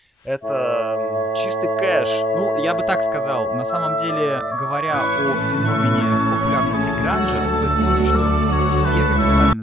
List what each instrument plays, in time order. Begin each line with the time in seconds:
0.42 bassoon A2, oboe C#5, flute section E5
3.69 oboe E5
4.09 oboe D5
4.51 oboe C#5
4.92 double bass section A1, cello section A2, viola section C#4, violin section E4 C#6, oboe B4
5.29 viola section A3, violin section C#4 A5
5.66 viola section C#4, violin section E4 C#6, oboe A4
6.01 viola section A3, violin section C#4 A5, oboe C#5
6.38 viola section C#4, violin section E4 C#6
6.73 viola section A3, violin section C#4 A5, oboe G#4
7.07 cello section D2, double bass section D2, viola section F#3, violin section F#4 F#5, oboe A4
7.44 viola section A3, violin section A4 A5
7.79 viola section F#3, violin section F#4 F#5
8.13 viola section A3, violin section A4 A5, oboe D5
8.48 viola section F#3, violin section F#4 F#5, oboe C#5
8.83 viola section A3, violin section A4 A5, oboe B4
9.15 cello section C#2, double bass section C#2, viola section C#4, violin section E4 C#6, oboe A4
9.49 violin section C#4 A5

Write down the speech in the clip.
Это чистый кэш. Ну, я бы так сказал. На самом деле, говоря о феномене популярности гранжа, стоит помнить, что все, как ты правильно